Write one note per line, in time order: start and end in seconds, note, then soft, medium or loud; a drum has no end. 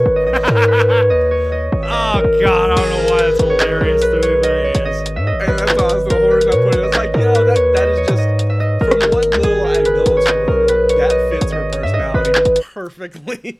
0.00 0.54 B4 medium
0.00 0.89 C#5 medium
0.00 0.16 D#5 medium
0.06 0.28 G#1 loud
0.16 0.26 D#5 medium
0.27 0.39 B1 medium
0.27 1.10 D#5 medium
0.37 0.47 G#1 loud
0.48 1.12 G#2 loud
0.48 0.74 A#4 medium
0.68 2.20 B4 medium
0.90 1.31 C#5 medium
1.10 1.69 D#2 loud
1.10 1.52 D#5 loud
1.31 3.22 C#5 medium
1.52 1.89 D#5 medium
1.72 2.12 G#1 loud
1.83 1.99 E5 medium
1.93 3.60 D#5 medium
2.14 2.24 G#1 loud
2.14 2.97 A#4 medium
2.25 2.45 G#1 loud
2.45 2.68 G#1 loud
2.66 2.76 D#2 loud
2.76 3.37 G#1 loud
2.76 5.04 G#4 loud
2.76 closed hi-hat medium
2.76 crash loud
2.98 3.25 A#4 medium
3.08 closed hi-hat medium
3.19 3.87 B4 medium
3.19 closed hi-hat medium
3.39 3.79 G#1 loud
3.39 closed hi-hat medium
3.50 4.22 C#5 medium
3.60 4.43 D#5 medium
3.60 clap loud
3.60 closed hi-hat medium
3.81 4.71 B1 loud
3.81 4.08 A#4 medium
4.02 5.47 B4 medium
4.02 closed hi-hat medium
4.22 4.64 C#5 medium
4.22 closed hi-hat medium
4.43 4.85 D#5 loud
4.43 closed hi-hat medium
4.64 6.51 C#5 medium
4.75 5.18 G#1 loud
4.75 closed hi-hat medium
4.85 5.22 D#5 medium
5.06 closed hi-hat medium
5.16 5.34 G#2 loud
5.16 5.33 E5 medium
5.27 6.83 D#5 medium
5.32 5.47 G#1 loud
5.48 5.78 G#1 loud
5.48 6.16 B4 medium
5.58 closed hi-hat medium
5.68 clap loud
5.79 6.09 G#1 loud
5.79 closed hi-hat medium
5.89 closed hi-hat medium
6.10 6.53 G#1 loud
6.10 6.37 A#4 loud
6.10 closed hi-hat medium
6.31 7.20 B4 medium
6.41 closed hi-hat medium
6.51 6.72 B2 loud
6.51 7.56 C#5 medium
6.51 closed hi-hat medium
6.73 6.95 G#1 loud
6.73 closed hi-hat medium
6.83 6.93 D#5 medium
6.93 7.05 B1 loud
6.93 7.76 D#5 medium
6.93 clap loud
6.93 closed hi-hat medium
7.04 7.14 G#1 loud
7.14 7.57 G#2 loud
7.14 7.41 A#4 medium
7.35 8.87 B4 medium
7.35 closed hi-hat medium
7.56 8.05 D#2 loud
7.56 7.97 C#5 medium
7.56 closed hi-hat medium
7.77 8.18 D#5 loud
7.77 closed hi-hat medium
7.97 9.88 C#5 medium
8.08 8.78 G#2 loud
8.08 closed hi-hat medium
8.18 8.56 D#5 medium
8.39 closed hi-hat medium
8.50 8.66 E5 medium
8.60 10.27 D#5 medium
8.81 9.03 G#1 loud
8.81 9.64 A#4 medium
8.91 cross-stick loud
8.91 closed hi-hat medium
9.02 9.12 G1 loud
9.02 clap loud
9.12 9.34 G#1 loud
9.12 closed hi-hat soft
9.23 closed hi-hat medium
9.33 9.43 D#2 loud
9.33 clap medium
9.43 10.03 G#1 loud
9.43 11.71 G#4 loud
9.43 closed hi-hat medium
9.64 9.91 A#4 medium
9.74 closed hi-hat medium
9.85 10.54 B4 medium
9.85 closed hi-hat medium
10.06 10.46 G#1 loud
10.06 closed hi-hat medium
10.17 10.89 C#5 medium
10.27 11.10 D#5 medium
10.27 clap loud
10.27 closed hi-hat medium
10.48 11.38 B1 loud
10.48 10.75 A#4 medium
10.68 12.14 B4 medium
10.68 closed hi-hat medium
10.89 11.31 C#5 medium
10.89 closed hi-hat medium
11.10 11.52 D#5 loud
11.10 closed hi-hat medium
11.31 12.63 C#5 medium
11.41 11.84 G#1 loud
11.41 closed hi-hat medium
11.52 11.89 D#5 medium
11.73 closed hi-hat medium
11.83 12.00 G#2 loud
11.83 12.00 E5 medium
11.94 12.63 D#5 loud
11.99 12.13 G#1 loud
12.14 12.44 G#1 loud
12.14 12.63 B4 medium
12.25 closed hi-hat medium
12.35 clap loud
12.45 12.63 G#1 loud
12.45 closed hi-hat medium
12.56 closed hi-hat medium